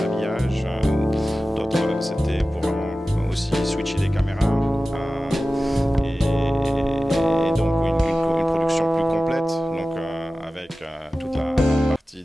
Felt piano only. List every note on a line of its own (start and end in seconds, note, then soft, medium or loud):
0.00 0.83 F3 medium
0.00 0.83 D4 medium
0.00 0.83 E4 medium
0.00 4.43 F4 medium
0.00 0.79 G4 medium
0.00 2.63 A4 medium
0.00 1.74 C5 medium
0.83 2.14 D3 soft
0.83 1.68 F3 medium
0.83 1.68 D4 medium
0.83 1.68 E4 soft
0.83 1.69 G4 medium
1.73 2.58 F3 medium
1.73 2.58 D4 medium
1.73 2.58 E4 medium
1.73 2.58 C5 medium
2.62 3.47 F3 medium
2.62 3.47 D4 medium
2.62 3.48 E4 medium
2.62 3.48 A4 medium
3.52 4.37 F3 medium
3.52 4.37 D4 medium
3.52 4.37 E4 medium
3.52 4.37 A4 medium
4.42 5.72 A2 medium
4.42 5.27 A3 medium
4.42 5.27 C#4 medium
4.42 5.27 E4 medium
4.42 5.27 C#5 medium
5.30 6.16 A3 medium
5.30 6.16 C#4 medium
5.30 6.16 E4 medium
5.30 6.16 G4 medium
6.20 7.06 A3 medium
6.20 7.06 C#4 medium
6.20 7.06 E4 medium
6.20 7.06 C#5 medium
7.09 7.95 A3 medium
7.09 7.95 C#4 medium
7.09 7.95 E4 medium
7.09 7.95 C#5 medium
11.57 11.96 D3 medium
11.57 11.96 A3 medium
11.57 11.96 C4 medium
11.57 11.96 D4 medium
11.57 11.96 F4 medium
11.57 11.96 C5 medium